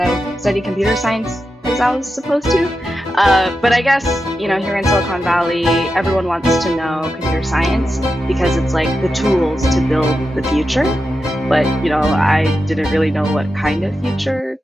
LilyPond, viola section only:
\new Staff \with { instrumentName = "Viola section" } { \time 3/4 \tempo 4 = 75 d'16 d'16 d'16 d'16 d'16 d'16 d'16 r16 d'16 d'16 r16 d'16 | e'16 e'16 e'16 e'16 e'16 e'16 e'16 r16 e'16 e'16 r16 e'16 | e'16 e'16 e'16 e'16 e'16 e'16 e'16 r16 e'16 e'16 r16 e'16 | e'8 e'8 e'8 e'8 e'8 e'8 |
e'8 e'8 e'8 e'8 e'8 e'8 | d'8 d'8 d'8 d'8 d'8 d'8 | }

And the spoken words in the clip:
I studied computer science because I was supposed to. Uh, but I guess, you know, here in Silicon Valley, everyone wants to know computer science because it's like the tools to build the future. But, you know, I didn't really know what kind of future